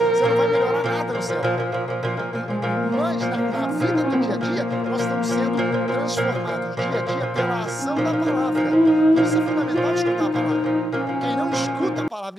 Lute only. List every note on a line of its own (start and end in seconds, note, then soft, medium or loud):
0.00 0.19 A#2 medium
0.00 0.19 F3 medium
0.23 0.48 A#2 loud
0.23 0.49 F3 loud
0.53 0.78 A#2 medium
0.53 0.79 F3 medium
0.84 1.08 A#2 loud
0.84 1.09 F3 loud
1.13 1.26 A#2 medium
1.13 1.26 F3 medium
1.28 1.41 A#2 medium
1.28 1.41 F3 medium
1.43 1.55 A#2 loud
1.43 1.56 F3 loud
1.58 1.70 A#2 medium
1.58 1.71 F3 medium
1.72 1.85 A#2 medium
1.72 1.86 F3 medium
1.88 2.00 A#2 medium
1.88 2.01 F3 medium
2.03 2.15 A#2 loud
2.03 2.16 F3 loud
2.17 2.30 A#2 medium
2.17 2.31 F3 medium
2.33 2.45 A#2 medium
2.33 2.46 F3 medium
2.48 2.60 A#2 medium
2.48 2.61 F3 medium
2.62 2.86 A#2 medium
2.62 2.87 F3 medium
2.92 3.16 A#2 medium
2.92 3.17 F3 medium
3.20 3.33 A#2 medium
3.20 3.34 F3 medium
3.36 3.48 A#2 medium
3.36 3.50 F3 medium
3.52 3.75 A#2 medium
3.52 3.76 F3 medium
3.80 3.93 A#2 medium
3.80 3.94 F3 medium
3.95 4.08 A#2 medium
3.95 4.09 F3 medium
4.11 4.35 A#2 medium
4.11 4.36 F3 medium
4.41 4.53 A#2 medium
4.41 4.54 F3 medium
4.56 4.68 A#2 medium
4.56 4.69 F3 medium
4.70 4.82 A#2 medium
4.70 4.83 F3 medium
4.84 4.97 A#2 medium
4.84 4.98 F3 medium
4.98 5.23 A#2 medium
4.98 5.24 F3 medium
5.28 5.53 A#2 medium
5.28 5.54 F3 medium
5.57 5.70 A#2 loud
5.57 5.71 F3 loud
5.72 5.85 A#2 medium
5.72 5.86 F3 medium
5.88 6.12 A#2 medium
5.88 6.13 F3 medium
6.17 6.30 A#2 loud
6.17 6.30 F3 loud
6.32 6.45 A#2 medium
6.32 6.46 F3 medium
6.47 6.72 A#2 medium
6.47 6.73 F3 medium
6.77 6.90 A#2 loud
6.77 6.90 F3 loud
6.92 7.04 A#2 medium
6.92 7.06 F3 medium
7.07 7.19 A#2 medium
7.07 7.20 F3 medium
7.21 7.34 A#2 medium
7.21 7.35 F3 medium
7.36 7.60 A#2 loud
7.36 7.61 F3 loud
7.66 7.90 A#2 medium
7.66 7.91 F3 medium
7.96 8.09 A#2 medium
7.96 8.10 F3 loud
8.12 8.24 A#2 medium
8.12 8.24 F3 medium
8.26 8.50 A#2 medium
8.26 8.51 F3 medium
8.55 8.67 A#2 medium
8.55 8.69 F3 medium
8.71 8.83 A#2 medium
8.71 8.84 F3 medium
8.85 9.09 A#2 medium
8.85 9.10 F3 medium
9.16 9.28 A#2 loud
9.16 9.28 F3 loud
9.30 9.42 A#2 medium
9.30 9.43 F3 medium
9.46 9.57 A#2 medium
9.46 9.58 F3 medium
9.61 9.72 A#2 medium
9.61 9.73 F3 medium
9.76 9.99 A#2 medium
9.76 10.00 F3 medium
10.05 10.28 A#2 medium
10.05 10.29 F3 medium
10.34 10.46 A#2 medium
10.34 10.47 F3 medium
10.49 10.61 A#2 medium
10.49 10.62 F3 medium
10.64 10.87 A#2 medium
10.64 10.88 F3 medium
10.92 11.05 A#2 medium
10.92 11.05 F3 medium
11.07 11.19 A#2 medium
11.07 11.20 F3 medium
11.21 11.45 A#2 medium
11.21 11.46 F3 medium
11.51 11.64 A#2 medium
11.51 11.64 F3 medium
11.66 11.78 A#2 medium
11.66 11.79 F3 medium
11.81 11.93 A#2 medium
11.81 11.94 F3 medium
11.96 12.08 A#2 medium
11.96 12.08 F3 medium